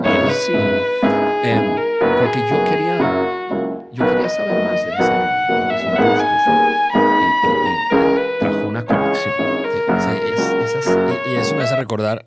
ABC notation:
X:1
M:4/4
L:1/16
Q:1/4=122
K:B
V:1 name="Violin"
c2 B6 G6 A2 | B2 G6 F4 z4 | B2 d6 f6 e2 | f2 g6 b6 a2 |
A2 B4 z2 c6 A2- | A8- A2 c4 e2 |]
V:2 name="Upright piano" clef=bass
[G,,,G,,C,G,B,E]2 z2 [G,,,G,,C,G,B,E]2 z2 [G,,,G,,C,G,B,E]2 z2 [G,,,G,,C,G,B,E]2 z2 | [F,,D,F,B,F]2 z2 [F,,D,F,B,F]2 z2 [F,,C,F,A,E]2 z2 [C,,C,F,A,E]2 z2 | [B,,,B,,D,F,B,F]2 z2 [F,,,F,,D,F,B,F]2 z2 [B,,,B,,D,F,B,F]2 z2 [F,,,F,,D,F,B,F]2 z/2 ^E,,,/2 F,,,/2 =G,,,/2 | [G,,,G,,D,A,B,G]2 z2 [D,,,D,,D,A,B,G]2 z2 [G,,,G,,D,A,B,G]2 z2 [D,,,D,,D,A,B,G]2 z2 |
[C,,C,E,G,CG]2 z2 [G,,,G,,E,G,CG]2 z2 [C,,C,E,G,CG]2 z2 [G,,,G,,E,G,CG]2 z2 | [F,,C,F,A,F]2 z2 [C,,C,F,A,F]2 z2 [F,,C,F,A,F]2 z2 [C,,C,F,A,F]2 z2 |]
V:3 name="Double bass" clef=bass
G,,,2 z2 G,,,2 z2 G,,,2 z2 G,,,2 z2 | F,,,2 z2 F,,,2 z2 F,,,2 z2 C,,2 z2 | B,,,2 z2 F,,,2 z2 B,,,2 z2 F,,,2 F,,,2 | G,,,2 z2 D,,2 z2 G,,,2 z2 D,,2 z2 |
C,,2 z2 G,,,2 z2 C,,2 z2 G,,,2 z2 | F,,,2 z2 C,,2 z2 F,,,2 z2 C,,2 z2 |]